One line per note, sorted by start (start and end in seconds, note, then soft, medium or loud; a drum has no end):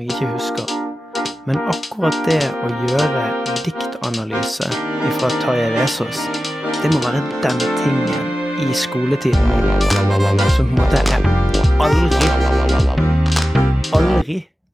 0.10 0.36 A#3 medium
0.10 0.36 D4 medium
0.10 0.36 F4 medium
0.10 0.36 G4 medium
0.10 0.36 A#4 medium
0.10 kick loud
0.10 closed hi-hat medium
0.38 0.59 A#3 medium
0.38 0.59 D4 medium
0.38 0.59 F4 medium
0.38 0.59 G4 medium
0.38 0.59 A#4 medium
0.57 closed hi-hat soft
0.67 0.87 A#3 medium
0.67 0.87 D4 medium
0.67 0.87 F4 medium
0.67 0.87 G4 medium
0.67 0.87 A#4 medium
0.67 closed hi-hat medium
1.14 1.28 A#3 medium
1.14 1.28 D4 medium
1.14 1.28 F4 medium
1.14 1.28 G4 medium
1.14 1.28 A#4 medium
1.14 closed hi-hat soft
1.25 kick medium
1.25 closed hi-hat medium
1.54 1.74 A#3 medium
1.54 1.74 D4 medium
1.54 1.74 F4 medium
1.54 1.74 G4 medium
1.54 1.74 A#4 loud
1.54 kick medium
1.73 closed hi-hat soft
1.83 closed hi-hat medium
2.01 2.38 A#3 medium
2.01 2.38 D4 medium
2.01 2.38 F4 medium
2.01 2.38 G4 medium
2.01 2.38 A#4 medium
2.12 closed hi-hat soft
2.30 closed hi-hat medium
2.40 2.67 A#3 medium
2.40 2.67 C4 medium
2.40 2.67 F4 medium
2.40 2.67 G4 medium
2.40 2.67 A#4 medium
2.40 kick loud
2.40 closed hi-hat medium
2.69 2.95 A#3 medium
2.69 2.95 C4 medium
2.69 2.95 F4 medium
2.69 2.95 G4 medium
2.69 2.95 A#4 medium
2.69 kick medium
2.88 closed hi-hat soft
2.98 3.41 A#3 medium
2.98 3.41 C4 medium
2.98 3.41 F4 medium
2.98 3.41 G4 medium
2.98 3.41 A#4 medium
2.98 closed hi-hat medium
3.45 3.59 A#3 medium
3.45 3.59 C4 medium
3.45 3.59 F4 medium
3.45 3.59 G4 medium
3.45 3.59 A#4 medium
3.45 closed hi-hat soft
3.56 kick medium
3.56 closed hi-hat medium
3.74 3.88 A#3 medium
3.74 3.88 C4 medium
3.74 3.88 F4 medium
3.74 3.88 G4 medium
3.74 3.88 A#4 medium
4.04 closed hi-hat soft
4.14 closed hi-hat medium
4.32 4.45 A#3 medium
4.32 4.45 C4 medium
4.32 4.45 F4 medium
4.32 4.45 G4 medium
4.32 4.45 A#4 medium
4.43 closed hi-hat soft
4.61 closed hi-hat medium
4.71 7.00 D#3 medium
4.71 4.98 A#3 medium
4.71 7.00 C4 medium
4.71 4.98 D4 medium
4.71 4.98 D#4 medium
4.71 4.98 G4 medium
4.71 4.98 A#4 medium
4.71 7.00 A#4 medium
4.71 7.00 D5 medium
4.71 kick loud
4.71 closed hi-hat medium
5.00 5.20 A#3 medium
5.00 5.20 D4 medium
5.00 5.20 D#4 medium
5.00 5.20 G4 medium
5.00 5.20 A#4 medium
5.19 closed hi-hat soft
5.29 5.49 A#3 medium
5.29 5.49 D4 medium
5.29 5.49 D#4 medium
5.29 5.49 G4 medium
5.29 5.49 A#4 medium
5.29 closed hi-hat medium
5.76 5.90 A#3 medium
5.76 5.90 D4 medium
5.76 5.90 D#4 medium
5.76 5.90 G4 medium
5.76 5.90 A#4 loud
5.87 kick loud
5.87 closed hi-hat medium
6.15 6.36 A#3 medium
6.15 6.36 D4 medium
6.15 6.36 D#4 medium
6.15 6.36 G4 medium
6.15 6.36 A#4 loud
6.15 kick medium
6.34 closed hi-hat soft
6.45 closed hi-hat medium
6.63 7.00 A#3 medium
6.63 7.00 D4 medium
6.63 7.00 D#4 medium
6.63 7.00 G4 medium
6.63 7.00 A#4 medium
6.74 closed hi-hat soft
6.92 closed hi-hat medium
7.02 9.31 F3 medium
7.02 7.28 A3 medium
7.02 7.29 C4 medium
7.02 7.28 D4 medium
7.02 9.31 D4 medium
7.02 7.28 F4 medium
7.02 7.28 A4 medium
7.02 9.31 C5 medium
7.02 kick loud
7.02 closed hi-hat medium
7.30 7.57 A3 medium
7.30 7.57 C4 medium
7.30 7.57 D4 medium
7.30 7.57 F4 medium
7.30 7.57 A4 medium
7.30 kick medium
7.49 closed hi-hat soft
7.59 8.02 A3 medium
7.59 8.02 C4 medium
7.59 8.02 D4 medium
7.59 8.03 F4 medium
7.59 8.02 A4 medium
7.59 closed hi-hat medium
8.07 8.18 A3 medium
8.07 8.17 C4 medium
8.07 8.18 D4 medium
8.07 8.18 F4 medium
8.07 8.18 A4 medium
8.07 closed hi-hat soft
8.13 closed hi-hat soft
9.33 9.60 G1 medium
9.33 11.62 F3 medium
9.33 9.59 G3 medium
9.33 9.59 A#3 medium
9.33 11.62 A#3 medium
9.33 9.59 D4 medium
9.33 9.59 F4 medium
9.33 9.59 G4 loud
9.33 13.91 G4 medium
9.33 kick loud
9.33 closed hi-hat medium
9.62 9.89 G1 medium
9.62 9.82 G3 medium
9.62 9.82 A#3 medium
9.62 9.82 D4 medium
9.62 9.82 F4 medium
9.62 9.82 G4 medium
9.80 10.00 D5 medium
9.80 closed hi-hat medium
9.91 10.47 G2 medium
9.91 10.11 G3 medium
9.91 10.11 A#3 medium
9.91 10.11 D4 medium
9.91 10.11 F4 medium
9.91 10.11 G4 medium
9.91 clap loud
9.91 closed hi-hat medium
10.10 10.16 C5 medium
10.19 10.31 C5 medium
10.38 10.51 G3 medium
10.38 10.51 A#3 medium
10.38 10.51 D4 medium
10.38 10.51 F4 medium
10.38 10.51 G4 loud
10.38 10.58 C5 medium
10.38 closed hi-hat medium
10.48 kick medium
10.48 closed hi-hat medium
10.77 11.21 G1 medium
10.77 10.97 G3 loud
10.77 10.97 A#3 medium
10.77 10.97 D4 medium
10.77 10.97 F4 medium
10.77 10.97 G4 loud
10.77 kick medium
10.96 closed hi-hat medium
11.07 clap loud
11.07 closed hi-hat medium
11.24 11.50 F1 medium
11.24 11.61 G3 medium
11.24 11.61 A#3 medium
11.24 11.61 D4 medium
11.24 11.61 F4 medium
11.24 11.61 G4 medium
11.53 11.62 G1 medium
11.53 closed hi-hat medium
11.64 13.92 D#3 medium
11.64 11.90 G3 medium
11.64 11.90 A#3 medium
11.64 11.90 C4 medium
11.64 13.92 C4 medium
11.64 11.90 F4 medium
11.64 11.90 G4 medium
11.64 kick loud
11.64 closed hi-hat medium
11.82 12.02 A#4 medium
11.93 12.19 G3 medium
11.93 12.19 A#3 medium
11.93 12.19 C4 medium
11.93 12.19 F4 medium
11.93 12.19 G4 medium
11.93 kick medium
12.11 12.95 C2 loud
12.11 12.18 G4 medium
12.11 closed hi-hat medium
12.22 12.64 G3 medium
12.22 12.64 A#3 medium
12.22 12.64 C4 medium
12.22 12.64 F4 medium
12.22 12.64 G4 medium
12.22 12.34 G4 medium
12.22 clap loud
12.22 closed hi-hat soft
12.40 12.47 G4 medium
12.50 12.62 G4 medium
12.69 12.82 G3 medium
12.69 12.82 A#3 medium
12.69 12.82 C4 medium
12.69 12.82 F4 medium
12.69 12.82 G4 medium
12.69 closed hi-hat medium
12.79 kick loud
12.79 closed hi-hat medium
12.98 13.52 D#2 medium
12.98 13.11 G3 medium
12.98 13.11 A#3 medium
12.98 13.11 C4 medium
12.98 13.11 F4 medium
12.98 13.11 G4 medium
13.27 clap soft
13.32 closed hi-hat medium
13.37 clap loud
13.37 closed hi-hat medium
13.55 13.81 C2 medium
13.55 13.69 G3 medium
13.55 13.69 A#3 medium
13.55 13.69 C4 medium
13.55 13.69 F4 medium
13.55 13.69 G4 medium
13.84 closed hi-hat medium
13.94 14.22 C2 medium
13.94 14.22 C3 medium
13.94 14.22 D#3 medium
13.94 14.21 G3 medium
13.94 14.22 A#3 medium
13.94 14.21 A#3 medium
13.94 14.21 D4 medium
13.94 14.21 D#4 medium
13.94 14.21 G4 loud
13.94 kick loud
13.94 closed hi-hat medium